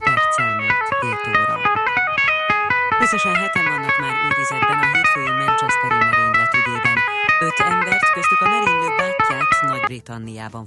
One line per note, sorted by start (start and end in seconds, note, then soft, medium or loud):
0.07 0.17 E5 medium
0.17 0.38 D#5 medium
0.38 0.59 E5 medium
0.59 0.70 C#5 medium
0.70 0.81 B4 medium
0.81 0.91 A4 medium
0.92 1.02 C#5 medium
1.02 1.13 B4 medium
1.13 1.34 G#4 medium
1.35 1.56 D#5 medium
1.56 1.66 B4 medium
1.65 1.76 G#4 medium
1.76 1.86 A4 medium
1.86 1.97 B4 medium
1.97 2.07 F#5 medium
2.07 2.17 D#5 medium
2.18 2.28 C#5 medium
2.28 2.50 D#5 medium
2.50 2.70 G#4 medium
2.70 2.91 B4 medium
2.92 3.03 A4 medium
3.03 3.13 E5 medium
3.13 3.35 D#5 medium
3.35 3.56 E5 medium
3.56 3.67 C#5 medium
3.66 3.78 B4 medium
3.78 3.89 A4 medium
3.89 4.00 C#5 medium
4.00 4.09 B4 medium
4.09 4.31 A4 medium
4.31 4.51 C#5 medium
4.51 4.63 A4 medium
4.62 4.72 G#4 medium
4.72 4.84 A4 medium
4.83 4.94 B4 medium
4.95 5.04 F#5 medium
5.04 5.15 D#5 medium
5.15 5.27 C#5 medium
5.27 5.48 D#5 medium
5.48 5.69 A4 medium
5.69 5.90 B4 medium
5.91 6.02 A4 medium
6.01 6.12 E5 medium
6.13 6.34 D#5 medium
6.34 6.54 E5 medium
6.54 6.66 C#5 medium
6.66 6.75 B4 medium
6.75 6.85 A4 medium
6.85 6.96 C#5 medium
6.97 7.07 B4 medium
7.07 7.28 G#4 medium
7.29 7.50 D#5 medium
7.50 7.61 B4 medium
7.60 7.70 G#4 medium
7.71 7.82 A4 medium
7.82 7.92 B4 medium
7.92 8.02 F#5 medium
8.03 8.13 D#5 medium
8.13 8.24 C#5 medium
8.24 8.45 D#5 medium
8.46 8.66 G#4 medium
8.67 8.88 B4 medium
8.88 8.99 A4 medium
8.99 9.19 C#5 medium
9.20 9.30 A4 medium
9.30 9.41 C#5 medium
9.41 9.51 D#5 medium
9.52 9.73 E5 loud
9.73 9.83 C#5 medium
9.84 9.88 G#4 medium